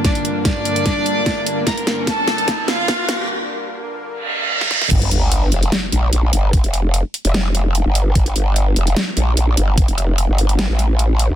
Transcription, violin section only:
X:1
M:4/4
L:1/8
Q:1/4=148
K:Gm
V:1 name="Violin section"
[Dd] z [Dd]6 | [Bb] z [Aa]3 [Ff]3 | z8 | z8 |
z8 | z8 | z8 |]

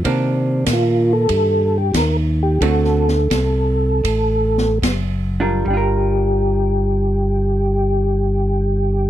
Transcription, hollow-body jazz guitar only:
X:1
M:4/4
L:1/8
Q:"Swing" 1/4=80
K:Gm
V:1 name="Hollow-body jazz guitar"
[E,B,D]4- [E,B,D] z3 | [D,A,C^F] z6 [G,D=FB] | [G,DFB]8 |]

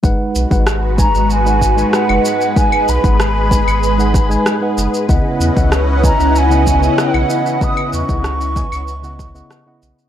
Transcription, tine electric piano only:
X:1
M:4/4
L:1/16
Q:1/4=95
K:G#phr
V:1 name="Tine electric piano"
[G,DBf]3 [G,DBf] z2 [G,DBg] z2 [G,DBf]2 [G,DBg]2 [G,DBf]3 | [G,DBf]3 [G,DBf] z2 [G,DBg] z2 [G,DBf]2 [G,DBg]2 [G,DBf]3 | [C,B,Edf]3 [C,B,Edf] z2 [C,B,Edg] z2 [C,B,Edf]2 [C,B,Edg]2 [C,B,Edf]3 | [C,B,Edf]3 [C,B,Edf] z2 [C,B,Edg] z2 [C,B,Edf]2 [C,B,Edf]2 [C,B,Edf]3 |]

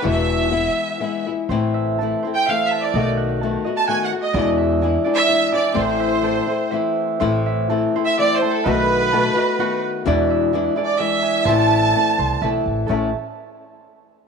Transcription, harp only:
X:1
M:3/4
L:1/8
Q:1/4=127
K:Am
V:1 name="Harp"
z6 | c e a c e a | ^d ^f a d f z | d e ^g d e g |
c e a c e z | c e a c e a | ^d ^f a d f z | d e ^g d e g |
c e a c e z | [A^cea] z4 z |]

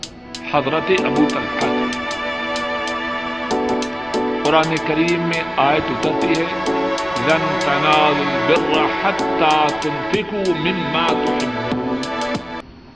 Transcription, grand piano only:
X:1
M:4/4
L:1/16
Q:"Swing 16ths" 1/4=95
K:Bm
V:1 name="Grand piano"
z6 [B,DFA] [B,DFA] z2 [B,DFA] z4 z | z6 [B,DFA] [B,DFA] z2 [B,DFA] z4 z | z6 [CEFA] [CEFA] z2 [CEFA] z4 z | z6 [CEFA] [CEFA] z2 [CEFA] z4 z |
z6 [B,DFA] [B,DFA] z2 [B,DFA] z4 z |]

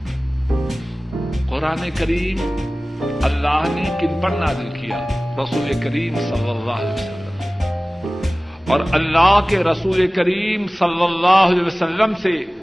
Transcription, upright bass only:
X:1
M:4/4
L:1/8
Q:"Swing" 1/4=96
K:Bb
V:1 name="Upright bass" clef=bass
C,,2 B,,,2 C,,2 G,,,2 | B,,,2 D,,2 F,,2 C,2 | =B,,2 _B,,2 ^G,,2 =G,,2 | F,,2 E,,2 C,,2 B,,,2 |]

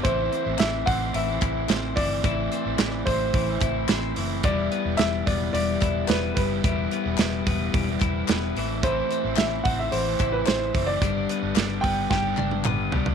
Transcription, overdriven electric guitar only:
X:1
M:4/4
L:1/16
Q:1/4=110
K:Ador
V:1 name="Overdriven electric guitar"
[A,,E,A,CE]3 [A,CE]3 [A,,E,A,CE]3 [A,CE]4- [A,CE] [A,,E,A,CE]2 | [A,,E,A,CE]3 [A,CE]3 [A,,E,A,CE]3 [A,CE]4- [A,CE] [A,,E,A,CE]2 | [E,G,B,E]3 [G,B,E]3 [E,G,B,E]3 [G,B,E]4- [G,B,E] [E,G,B,E]2 | [E,G,B,E]3 [G,B,E]3 [E,G,B,E]3 [G,B,E]4- [G,B,E] [A,,E,A,CE]2 |
[A,,E,A,CE]3 [A,CE]3 [A,,E,A,CE]3 [A,CE]4- [A,CE] [A,,E,A,CE]2 | [G,,D,G,B,D]3 [G,B,D]3 [G,,D,G,B,D]3 [G,B,D]4- [G,B,D] [G,,D,G,B,D]2 |]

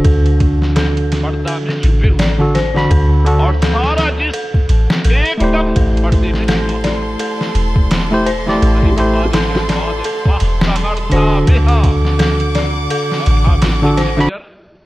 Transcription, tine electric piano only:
X:1
M:4/4
L:1/16
Q:"Swing 16ths" 1/4=84
K:Dmix
V:1 name="Tine electric piano"
[D,DFA]12- [D,DFA] [D,DFA] z [D,DFb]- | [D,DFb]2 [D,DFA] z8 z3 [A,EGc]2- | [A,EGc]12- [A,EGc] [A,EGc] z [A,EGd]- | [A,EGd]2 [A,EGc] z8 z3 [D,DFA]2- |
[D,DFA]12- [D,DFA] [D,DFA] z [D,DFb] |]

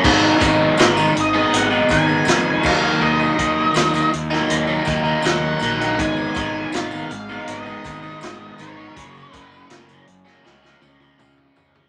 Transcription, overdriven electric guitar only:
X:1
M:4/4
L:1/16
Q:1/4=81
K:G#dor
V:1 name="Overdriven electric guitar" clef=bass
[G,,D,G,B,D]2 [D,G,B,D]2 [G,,D,G,B,D] [G,B,D]2 [G,B,D]2 [G,B,D] [D,G,B,D] [G,B,D] [G,,D,G,B,D]2 [D,F,A,D] [F,A,D] | [D,F,A,D]2 [D,F,A,D]2 [D,F,A,D] [F,A,D]2 [F,A,D]2 [F,A,D] [D,F,A,D] [F,A,D] [D,F,A,D]2 [D,F,A,D] [F,A,D] | [G,,D,G,B,D]2 [D,G,B,D]2 [G,,D,G,B,D] [G,B,D]2 [G,B,D]2 [G,B,D] [D,G,B,D] [G,B,D] [G,,D,G,B,D]2 [D,G,B,D] [G,B,D] | [F,,C,F,A,C]2 [C,F,A,C]2 [F,,C,F,A,C] [F,A,C]2 [F,A,C] [C,E,G,C] [E,G,C] [C,E,G,C] [E,G,C] [C,E,G,C]2 [C,E,G,C] [E,G,C] |]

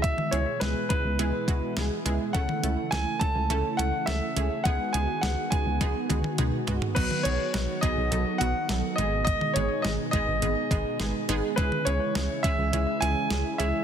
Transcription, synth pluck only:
X:1
M:4/4
L:1/8
Q:1/4=104
K:G#phr
V:1 name="Synth pluck"
[G,B,EG] [G,B,EG] [G,B,EG] [G,B,EG] [G,B,EG] [G,B,EF] [G,B,EG] [G,B,EG] | [A,CEA] [A,CEA] [A,CEA] [A,CEA] [A,CEA] [A,CEA] [A,CEA] [A,CEG] | [G,B,DG] [G,B,DG] [G,B,DG] [G,B,DG] [G,B,DG] [G,B,DG] [G,B,DG] [G,B,DF] | [F,B,DF] [F,B,DG] [F,B,DF] [F,B,DG] [F,B,DA] [F,B,DF] [F,B,DA] [G,B,DG]- |
[G,B,DG] [G,B,DG] [G,B,DG] [G,B,DG] [G,B,DG] [G,B,DG] [G,B,DG] [G,B,DG] | [G,CEG] [G,CEG] [G,CEG] [G,CEG] [G,CEG] [G,CEG] [G,CEG] [G,CEG] |]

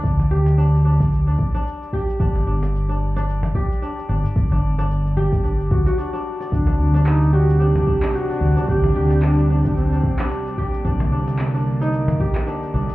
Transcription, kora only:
X:1
M:4/4
L:1/16
Q:"Swing 16ths" 1/4=111
K:none
V:1 name="Kora"
z2 G2 D2 D z2 D z D z2 G2 | D2 D z2 D z D z2 G2 D2 D z | z D z D z2 G2 D z ^F F D D z d | z D z D z2 G2 D2 D z2 D z D |
z2 G2 D2 D z2 D z D z2 G2 | D2 D z2 D z _E z2 G2 D2 D z |]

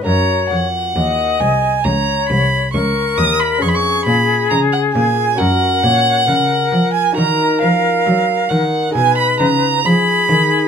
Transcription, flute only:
X:1
M:4/4
L:1/8
Q:1/4=67
K:Gb
V:1 name="Flute"
d z e2 d2 B2 | A4 B d B2 | [K:D#m] A3 z B2 G2 |]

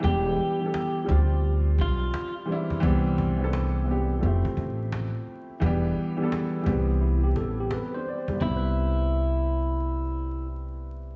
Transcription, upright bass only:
X:1
M:4/4
L:1/16
Q:"Swing 16ths" 1/4=86
K:C
V:1 name="Upright bass" clef=bass
E,,,2 z4 D,,4 B,,,2 z4 | C,,8 F,,, z A,,,3 z3 | E,,,2 z4 C,,4 A,,,2 z4 | C,,16 |]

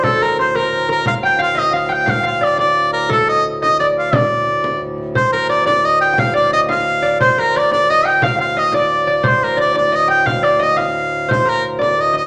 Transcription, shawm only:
X:1
M:6/8
L:1/8
Q:3/8=117
K:Dphr
V:1 name="Shawm"
A B c B2 B | f g f e f g | f f d d2 B | A e z e d f |
d4 z2 | c B d d e g | f d e f3 | c B d d e g |
f f e d3 | c B d d e g | f d e f3 | c B z d e e |]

